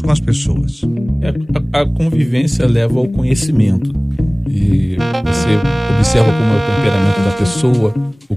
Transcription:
X:1
M:4/4
L:1/16
Q:"Swing 16ths" 1/4=116
K:Bbdor
V:1 name="Tenor saxophone"
z16 | z16 | z6 B, C B,3 B,3 C2 | B,12- B,2 z2 |]
V:2 name="Clean electric guitar" clef=bass
E,2 D,2 D,2 E, G,2 F, E, D,2 z3 | E,2 D,2 D,2 E, G,2 F, E, D,2 D,2 z | E,2 D,2 D,2 E, z2 F, E, D,2 D,2 z | E,2 D,2 D,2 E, G,2 F, E, D,2 D,2 z |]
V:3 name="Fingered electric bass" clef=bass
B,,,2 z B,,,2 z B,,2 D,,2 z B,,,3 B,,, z | B,,2 z B,,,2 z B,, z B,,,2 z B,,2 z D,,2 | B,,,2 z B,,,2 z B,,2 E,,2 z B,,,3 B,,, z | z16 |]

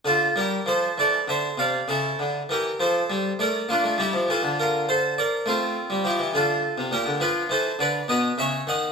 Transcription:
X:1
M:6/8
L:1/16
Q:3/8=67
K:Dm
V:1 name="Harpsichord"
[FA]2 [GB]2 [Ac]2 [Ad]2 [ce]2 [df]2 | [EA]4 [GB]2 [Ac]4 [Bd]2 | [DF]2 [EG]2 [FA]2 [FB]2 [Ac]2 [Bd]2 | [CF]4 [EG]2 [FA]4 [GB]2 |
[K:Ddor] [FB]2 [Ac]2 [Bd]2 [B^d]2 [^ce]2 [d^f]2 |]
V:2 name="Harpsichord" clef=bass
D,2 G,2 F,2 E,2 D,2 C,2 | ^C,2 D,2 E,2 F,2 G,2 A,2 | B, A, G, F, E, D,6- D, | A,3 G, F, E, D,3 C, B,, D, |
[K:Ddor] F,2 E,2 D,2 B,,2 ^C,2 ^D,2 |]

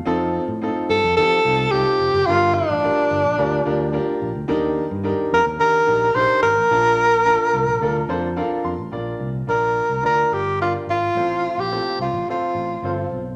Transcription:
X:1
M:4/4
L:1/16
Q:1/4=108
K:Bb
V:1 name="Tenor saxophone"
z6 A2 A4 G4 | F2 D12 z2 | z6 B2 B4 c2 B2- | B12 z4 |
z4 B4 B2 G2 F2 F2- | F3 G3 F2 F6 z2 |]
V:2 name="Upright piano"
[CEFA]2 z2 [CEFA]2 z2 [CEFG]2 [CEFA]2 [CEFA]2 z2 | [DFGB]2 z2 [DFGB]2 z2 [DFGB]2 [DFGB]2 [DFGB]2 z2 | [DEGB]2 z2 [DEGB]2 z2 [DEGB]2 [DEGB]2 [DEGB]2 z2 | [DFBa]2 z2 [DFBa]2 z2 [DFAB]2 [DFAc]2 [DFABf]2 c'2 |
[DFBd]2 z2 [DFBd]2 z2 [DFBd]2 z2 [DFBd]2 z2 | [CFAc]2 z2 [CFAc]2 z2 [CFAc]2 z2 [CFAc]2 z2 |]
V:3 name="Upright piano" clef=bass
z16 | G,,6 z8 z2 | E,6 z8 z2 | B,,6 z8 z2 |
B,,6 z8 z2 | A,,6 z8 z2 |]
V:4 name="Fingered electric bass" clef=bass
F,,3 A,,2 z G,, F,, F,2 C,,2 C,, z F,,, _G,,, | G,,,3 A,,,2 z G,,, B,,, D,,2 D,,3 z B,,, D,, | E,,3 G,,2 z F,, E,, E,2 B,,,2 B,,, z _A,,, =A,,, | B,,,4- B,,, z C,, B,,, D,,2 F,,3 z F,, A,,, |
B,,,2 C,,2 B,,,3 C,, D,,2 G,,,4 _A,,,2 | A,,,3 B,,,2 z C,, A,,, z2 A,,,2 G,,,2 _C,,2 |]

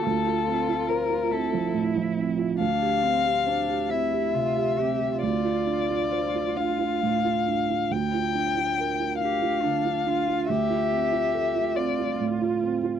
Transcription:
X:1
M:6/8
L:1/16
Q:3/8=46
K:Dm
V:1 name="Violin"
A4 B2 A2 z4 | f6 e6 | d6 f6 | g6 f6 |
e6 d2 z4 |]
V:2 name="Cello"
F6 E6 | D2 C2 D2 E2 F2 G2 | F8- F z3 | z6 G2 D2 F2 |
G6 F6 |]
V:3 name="Felt piano"
D,, F C F c F C F, A,, F, C F | D,, G C G c G C G C, G C G | D,, F D F c F D F A,, F D F | D,, F D F B F D F D, F D F |
D,, F C F A F C F A,, F C F |]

